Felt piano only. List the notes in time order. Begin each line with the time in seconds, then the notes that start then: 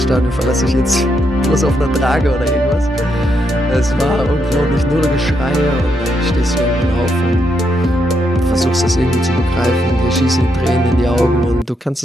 Already playing: C4 F4 G4 A#4
0.16 C4
0.42 A#4
0.67 C4
0.93 F4
1.18 C4
1.44 G4
1.69 C4
1.95 C4
2.20 D4
2.46 D5
2.72 D4
2.98 A#4
3.24 D4
3.49 D5
3.75 D4
4.00 A4
4.26 D4
4.52 A#4
4.77 D4
5.03 D5
5.28 D4
5.54 A4
5.79 D4
6.05 A#4
6.31 D4
6.57 D5
6.83 C4
7.08 F4
7.34 C4
7.59 A4
7.84 C4
8.10 C5
8.35 C4
8.60 F4
8.87 C4
9.12 A4
9.38 C4
9.64 C5
9.90 C4
10.15 C4
10.41 C4
10.66 F5
10.91 C4
11.17 F4
11.43 C4